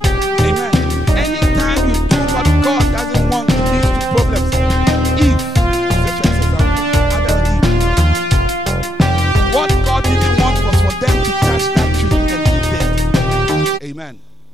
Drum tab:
HH |xxxxxxxxxxxxxxxx|xxxxxxxxxxxxxxxx|xxxxxxxxxxxxxxxx|xxxxxxxxxxxxxxxx|
SD |----o-------o---|----o------oo---|----o-------o---|----o------oo---|
T2 |--o-------------|--o-------------|--o-------------|----------------|
BD |o-----o-o-------|o-----o-o-----o-|o-----o-o-------|o-----o-o-----o-|

HH |xxxxxxxxxxxxxxxx|
SD |----o-------o---|
T2 |--o-------------|
BD |o-----o-o-------|